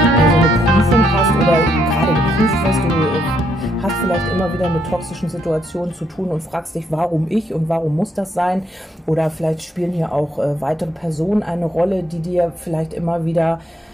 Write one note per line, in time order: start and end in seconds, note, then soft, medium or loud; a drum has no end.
0.00 0.64 A#2 medium
0.00 0.65 A#4 medium
0.04 0.17 C#4 medium
0.04 high conga medium
0.16 0.38 G1 medium
0.16 0.67 F3 medium
0.16 0.29 D4 medium
0.16 low agogo medium
0.30 0.42 F4 medium
0.41 0.54 A#4 medium
0.41 low conga medium
0.55 0.65 A#1 medium
0.66 0.88 F1 medium
0.66 1.17 F3 medium
0.66 0.79 C5 medium
0.66 low agogo medium
0.80 muted clean electric guitar stroke medium
0.91 1.24 C2 medium
0.91 1.64 F4 medium
0.91 1.04 A4 medium
0.91 high conga medium
0.91 low conga medium
1.03 1.16 G4 medium
1.03 low agogo medium
1.17 1.42 G3 medium
1.17 1.29 A4 medium
1.29 1.60 D2 medium
1.29 1.41 C4 soft
1.41 1.67 F3 medium
1.41 1.53 F4 medium
1.41 high conga medium
1.41 low conga medium
1.41 low agogo medium
1.54 1.66 A4 medium
1.66 2.08 D#2 loud
1.66 2.63 D#3 medium
1.66 1.79 G4 medium
1.79 1.91 F4 medium
1.90 2.03 D#4 medium
1.90 2.89 G4 medium
1.90 low agogo medium
2.03 2.15 D4 medium
2.03 high conga medium
2.15 2.37 C2 medium
2.15 2.62 G3 medium
2.15 2.27 D#4 medium
2.15 low agogo medium
2.28 2.40 G4 medium
2.40 2.52 A4 loud
2.40 low conga medium
2.53 2.63 D#2 medium
2.53 2.65 F4 medium
2.65 2.86 C2 loud
2.65 3.64 C3 medium
2.65 2.77 D#4 medium
2.65 low agogo medium
2.78 2.89 G3 medium
2.90 3.22 G2 medium
2.90 3.02 C4 medium
2.90 3.65 G4 medium
2.90 high conga medium
2.90 low conga medium
3.02 3.13 D#4 medium
3.02 low agogo medium
3.14 3.61 G3 medium
3.14 3.26 D#4 medium
3.27 3.59 C2 medium
3.27 3.35 C4 medium
3.39 high conga medium
3.39 low conga medium
3.39 low agogo medium
3.63 4.07 A#1 medium
3.63 4.61 A#2 medium
3.89 4.61 F4 medium
3.89 4.13 A#4 medium
3.89 low agogo medium
4.02 high conga medium
4.14 4.36 G1 medium
4.14 4.63 F3 medium
4.14 4.61 D5 medium
4.14 low agogo medium
4.39 low conga medium
4.53 4.63 A#1 medium
4.64 4.86 F1 medium
4.64 5.64 F3 medium
4.64 5.35 A4 medium
4.64 low agogo medium
4.88 5.21 C2 medium
4.88 5.61 F4 medium
4.88 high conga medium
4.88 low conga medium
5.02 low agogo medium
5.13 5.61 C4 medium
5.28 5.59 C2 medium
5.39 5.63 C5 loud
5.39 high conga medium
5.39 low conga medium
5.39 low agogo medium
5.64 6.07 D#2 medium
5.64 5.79 A#4 medium
5.64 muted clean electric guitar stroke medium
5.89 6.64 G4 medium
5.89 low agogo medium
6.14 6.36 C2 medium
6.14 6.61 G3 medium
6.14 low agogo medium
6.26 high conga medium
6.39 low conga medium
6.52 6.63 D2 medium
6.52 high conga medium
6.64 6.85 C2 medium
6.64 9.65 C3 medium
6.64 7.14 G3 medium
6.64 7.62 C4 soft
6.64 7.62 D#4 medium
6.64 6.89 G4 medium
6.64 6.99 C5 medium
6.64 low agogo medium
6.88 7.21 G2 medium
6.88 9.65 G4 medium
6.88 high conga medium
6.88 low conga medium
7.01 7.13 D5 medium
7.01 low agogo medium
7.14 7.61 G3 medium
7.14 7.49 D#5 medium
7.27 7.59 G2 medium
7.39 high conga medium
7.39 low conga medium
7.39 low agogo medium